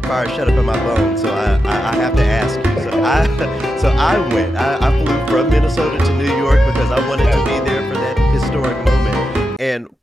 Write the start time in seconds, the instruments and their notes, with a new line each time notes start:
Already playing: upright bass C2, violin G4
0.02 accordion E3 G3 C4 E4, davul high
0.14 davul high
0.23 accordion E3 G3 C4 E4, davul high
0.37 davul high
0.46 upright bass C2, violin E4, hollow-body jazz guitar G4, davul low
0.73 accordion C3 E3 G3 C4 E4, violin C#4, hollow-body jazz guitar F4, davul high
0.96 upright bass G2, violin C4, hollow-body jazz guitar E4, davul high
1.22 accordion C3 E3 G3 C4 E4, violin E4, davul high
1.27 violin E4, hollow-body jazz guitar G4
1.35 violin E4, hollow-body jazz guitar G4
1.45 upright bass C2, violin E4, hollow-body jazz guitar G4, davul low
1.59 davul high
1.65 violin E4, hollow-body jazz guitar G4
1.69 accordion C3 E3 G3 C4 E4, violin C#4, davul high
1.74 hollow-body jazz guitar F4
1.91 accordion C3 E3 G3 C4 E4, hollow-body jazz guitar E4, davul high
1.95 violin C4
2.04 davul high
2.14 upright bass C2, violin E4, hollow-body jazz guitar G#4, davul low
2.41 accordion C3 E3 G3 C4 E4, violin E4, hollow-body jazz guitar G4, davul high
2.64 upright bass G2, violin C4, hollow-body jazz guitar F4, davul high
2.91 accordion C3 E3 G3 C4 E4, violin C4, hollow-body jazz guitar E4, davul high
3.07 violin G4, hollow-body jazz guitar A#4
3.13 upright bass C2, violin E4, hollow-body jazz guitar G#4, davul low
3.27 davul high
3.37 accordion C3 E3 G3 C4 E4, davul high
3.60 accordion C3 E3 G3 C4 E4, violin E4, hollow-body jazz guitar G4, davul high
3.71 davul high
3.82 upright bass A#1, violin C#4, hollow-body jazz guitar G4, davul low
4.07 accordion C#3 F3 A#3 C#4 F4, davul high
4.12 violin C#4, hollow-body jazz guitar F4
4.31 upright bass F2, hollow-body jazz guitar E4, davul high
4.35 violin C#4
4.57 accordion C#3 F3 A#3 C#4 F4, hollow-body jazz guitar G4, davul high
4.62 violin E4
4.80 upright bass A#1, violin C#4, hollow-body jazz guitar G4, davul low
4.94 davul high
5.05 accordion C#3 F3 A#3 C#4 F4, violin C#4, davul high
5.09 hollow-body jazz guitar F4
5.26 accordion C#3 F3 A#3 C#4 F4, violin C4, hollow-body jazz guitar E4, davul high
5.38 davul high
5.49 upright bass A#1, violin C#4, hollow-body jazz guitar F4, davul low
5.64 davul high
5.75 accordion C#3 F3 A#3 C#4 F4, violin E4, hollow-body jazz guitar G4, davul high
5.89 davul high
5.98 upright bass F2, violin F4, hollow-body jazz guitar G#4, davul high
6.13 davul high
6.25 accordion C#3 F3 A#3 C#4 F4, violin G4, hollow-body jazz guitar A#4, davul high
6.39 davul high
6.48 upright bass A#1, violin A#4, hollow-body jazz guitar C#5, davul low
6.63 davul high
6.73 accordion C#3 F3 A#3 C#4 F4, davul high
6.86 davul high
6.95 accordion C#3 F3 A#3 C#4 F4, violin G#4, hollow-body jazz guitar C5, davul high
7.08 davul high
7.17 upright bass C2, violin G4, hollow-body jazz guitar A#4, davul low
7.24 violin F4, hollow-body jazz guitar G#4
7.33 violin G4, hollow-body jazz guitar A#4
7.44 accordion C3 E3 G3 C4 E4, hollow-body jazz guitar G#4, davul high
7.48 violin F4
7.66 upright bass G2, violin E4, hollow-body jazz guitar G4, davul high
7.93 accordion C3 E3 G3 C4 E4, violin G4, hollow-body jazz guitar A#4, davul high
8.17 upright bass C2, violin G4, hollow-body jazz guitar A#4, davul low
8.30 davul high
8.41 accordion C3 E3 G3 C4 E4, davul high
8.62 accordion C3 E3 G3 C4 E4, davul high
8.75 davul high
8.85 upright bass C2, violin G4, hollow-body jazz guitar C5, davul low
9.12 accordion C3 E3 G3 C4 E4, violin G4, hollow-body jazz guitar A#4, davul high
9.35 upright bass G2, violin E4, hollow-body jazz guitar G#4, davul high